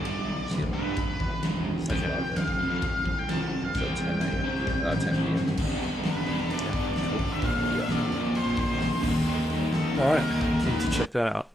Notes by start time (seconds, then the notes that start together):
Already playing: G1
0.05 G2 D3 G3 D5, ride bell
0.17 B1
0.29 G2 D3
0.51 D2 G2 D3, snare, ride bell
0.63 kick
0.74 G2 D3 G3 B4
0.97 G1 G2 D3, kick, ride bell
1.09 G1
1.20 E1 G2 D3, kick
1.43 E1 G2 D3 G3, snare, ride bell
1.67 G2 D3
1.90 F1 F2 C3 F3 G5, kick, ride bell
2.02 F2
2.13 F2 C3
2.36 F2 C3 F5, snare, ride bell
2.48 kick, snare
2.59 F1 F2 C3 F3
2.70 F5
2.82 F2 C3, kick, ride bell
2.94 C2
3.05 F2 C3, kick
3.19 G5
3.29 F2 C3 F3 A5, snare, ride bell
3.52 F2 C3
3.63 G2 F5
3.75 C2 C3 G3 C4 G5, kick, ride bell
3.87 E2
3.98 C3 G3
4.20 G2 C3 G3, snare, ride bell
4.33 kick, snare
4.44 C3 G3 C4
4.56 snare
4.67 C2 C3 G3, kick, snare
4.78 C2
4.89 A1 C3 G3, snare
5.01 snare
5.13 A1 C3 G3 C4, snare
5.36 G1 C3 G3, snare
5.47 snare
5.57 G1 G2 D3 G3 B3 D4, kick, crash
5.69 snare
5.81 G2 D3 G3 B3 D4, open hi-hat
6.04 G2 D3 G3 B3 D4 B4, snare, open hi-hat
6.27 E1 G2 D3 G3 B3 D4, open hi-hat
6.50 G2 D3 G3 B3 D4 D5, open hi-hat
6.62 G1
6.73 G2 D3 G3 B3 D4, kick, open hi-hat
6.88 D5
6.96 E1 G2 D3 G3 B3 D4 D5, snare, open hi-hat
7.19 G1 G2 D3 G3 B3 D4, kick, open hi-hat
7.33 E5
7.42 A#1 A#2 D3 F3 A#3 D4 F5, kick, open hi-hat
7.55 snare
7.65 A#2 D3 F3 A#3 D4, open hi-hat
7.80 E5
7.88 A#1 A#2 D3 F3 A#3 D4 D5, snare, open hi-hat
8.12 F2 A#2 D3 F3 A#3 D4, open hi-hat
8.35 A#2 D3 F3 A#3 D4 C5, open hi-hat
8.46 A#1
8.57 A#1 A#2 D3 F3 A#3 D4 C5, kick, open hi-hat
8.80 A#1 A#2 D3 F3 A#3 D4, snare, open hi-hat
9.03 D#2 D#3 G3 A#3 D#4, kick, crash
9.26 D#3 G3 A#3 D#4
9.38 snare
9.49 D#3 G3 A#3 D#4, open hi-hat
9.71 D#3 G3 A#3 D#4 A4, snare, open hi-hat
9.95 C2 D#3 G3 A#3 D#4 A#4, open hi-hat
10.18 D#3 G3 A#3 D#4, open hi-hat
10.30 D#2
10.41 D#3 G3 A#3 D#4, kick, open hi-hat
10.55 A#4
10.64 D#2 D#3 G3 A#3 D#4 B4, snare, open hi-hat
10.86 D2 D3 F#3 A3 D4, kick, crash
11.00 D5